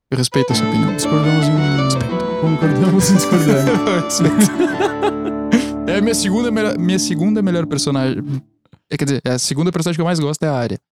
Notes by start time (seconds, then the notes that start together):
0.32 B4
0.48 D2 A2 D3 D4 E4 A4
0.68 D3 D4 E4 A4
0.85 D3 D4 E4 A4 C5
1.02 D2 A2 D3 D4 E4 A4 D5
1.21 D3 D4 E4 A4
1.25 F#5
1.38 D3 D4 E4 A4
1.42 E5
1.55 E3 F#3 B3 E4 F#4 F#5
1.75 B3 E4 F#4 D5
1.92 F#3 B3 E4 F#4 C5
2.09 E3 F#3 B3 E4 F#4 B4
2.28 F#3 B3 E4 F#4
2.44 B3 E4 F#4 A4
2.61 G3 B3 D4 G4
2.80 B3 D4 G4
2.97 G3 B3 D4 G4 B4
3.14 G3 B3 D4 G4 D5
3.33 G3 B3 D4 G4 F#5
3.50 B3 D4 G4 E5
3.66 D2 A2 D3 D4 E4 F#4 D5
3.86 D3 D4 E4 F#4
4.01 D3 D4 E4 F#4
4.19 D2 A2 D3 D4 E4 F#4
4.38 D3 D4 E4 F#4
4.54 D3 D4 E4 F#4
4.69 D2 A2 D3
4.74 D4 E4 F#4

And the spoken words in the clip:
Eu respeito a sua opinião. Discordamos em. Respeito. Concordamos em discordar. Respeito. é a minha segunda, melhor, minha segunda melhor personagem. É, quer dizer, a segunda personagem que eu mais gosto é a área.